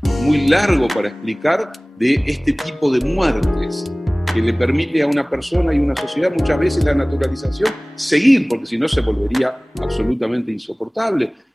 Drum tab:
CC |x---------------|----------------|----------------|
HH |x-x-x---x---x-x-|x-x-x---x---x-x-|x-x-x---x---x-x-|
CP |----x-------x---|----x-------x---|----x-------x---|
BD |o--o------o-----|o--o------o---o-|o--o------o-----|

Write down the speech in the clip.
muy largo para explicar de este tipo de muertes que le permite a una persona y una sociedad muchas veces la naturalización seguir, porque si no se volvería absolutamente insoportable